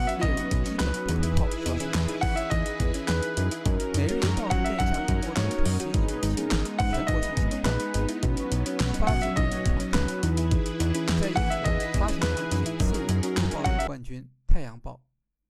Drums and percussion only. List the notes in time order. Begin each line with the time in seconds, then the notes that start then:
0.09 closed hi-hat
0.23 kick, closed hi-hat
0.37 closed hi-hat
0.51 kick, closed hi-hat
0.66 closed hi-hat
0.80 snare, clap, closed hi-hat
0.94 closed hi-hat
1.09 closed hi-hat
1.23 closed hi-hat
1.37 kick, closed hi-hat
1.51 closed hi-hat
1.66 closed hi-hat
1.80 closed hi-hat
1.94 snare, clap, closed hi-hat
2.08 closed hi-hat
2.23 kick, open hi-hat
2.37 closed hi-hat
2.51 kick, closed hi-hat
2.66 closed hi-hat
2.80 kick, closed hi-hat
2.94 closed hi-hat
3.08 snare, clap, closed hi-hat
3.23 closed hi-hat
3.37 closed hi-hat
3.51 closed hi-hat
3.66 kick, closed hi-hat
3.80 closed hi-hat
3.94 closed hi-hat
4.09 closed hi-hat
4.23 snare, clap, closed hi-hat
4.37 closed hi-hat
4.51 kick, closed hi-hat
4.66 closed hi-hat
4.80 kick, closed hi-hat
4.94 closed hi-hat
5.08 kick, closed hi-hat
5.22 closed hi-hat
5.37 snare, clap, closed hi-hat
5.51 closed hi-hat
5.65 open hi-hat
5.80 closed hi-hat
5.94 kick, closed hi-hat
6.08 closed hi-hat
6.23 closed hi-hat
6.37 closed hi-hat
6.51 snare, clap, closed hi-hat
6.65 closed hi-hat
6.80 kick, open hi-hat
6.94 closed hi-hat
7.08 kick, closed hi-hat
7.23 closed hi-hat
7.37 kick, closed hi-hat
7.51 closed hi-hat
7.65 snare, clap, closed hi-hat
7.80 closed hi-hat
7.94 closed hi-hat
8.09 closed hi-hat
8.23 kick, closed hi-hat
8.37 closed hi-hat
8.52 closed hi-hat
8.66 closed hi-hat
8.80 snare, clap, closed hi-hat
8.94 closed hi-hat
9.09 kick, open hi-hat
9.23 closed hi-hat
9.37 kick, closed hi-hat
9.52 closed hi-hat
9.66 kick, closed hi-hat
9.80 closed hi-hat
9.94 snare, clap, closed hi-hat
10.08 closed hi-hat
10.23 closed hi-hat
10.37 closed hi-hat
10.51 kick, closed hi-hat
10.66 closed hi-hat
10.80 closed hi-hat
10.95 closed hi-hat
11.09 snare, clap, closed hi-hat
11.23 closed hi-hat
11.37 kick, open hi-hat
11.52 closed hi-hat
11.66 kick, closed hi-hat
11.80 closed hi-hat
11.94 kick, closed hi-hat
12.08 closed hi-hat
12.23 snare, clap, closed hi-hat
12.37 closed hi-hat
12.51 closed hi-hat
12.66 closed hi-hat
12.80 kick, closed hi-hat
12.94 closed hi-hat
13.09 closed hi-hat
13.23 closed hi-hat
13.37 snare, clap, closed hi-hat
13.51 closed hi-hat
13.66 kick, closed hi-hat
13.80 closed hi-hat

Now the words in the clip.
列入基本不可靠消息来源。《每日邮报》是面向英国中产阶级女性的全国性小报，1896年创刊，在英国发行量仅次于日报类冠军《太阳报》，